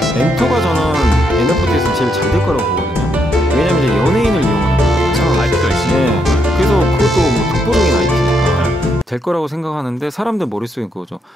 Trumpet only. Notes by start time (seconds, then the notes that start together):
0.02 E5
0.39 F4
0.94 A4
1.30 C5
1.67 B4
3.33 A4
3.51 C5
3.88 B4
4.06 A4
4.24 G4
4.42 A4
4.79 A4
5.15 C5
5.52 B4
5.70 A4
6.25 G4
6.43 F4
6.81 A4
7.00 A4
7.54 C5
7.72 C5
8.09 D5